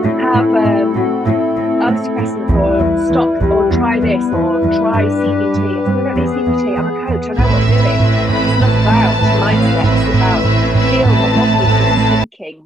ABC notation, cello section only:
X:1
M:4/4
L:1/8
Q:1/4=98
K:Ephr
V:1 name="Cello section" clef=bass
A,, A,, A,, A,, A,, A,, A,, A,, | E,, E,, E,, E,, E,, E,, E,, E,, | G,, G,, G,, G,, E,, E,, E,, E,, | [K:Am] A,,2 A,,2 A,,2 A,,2 |
A,,2 A,,2 A,,2 A,,2 |]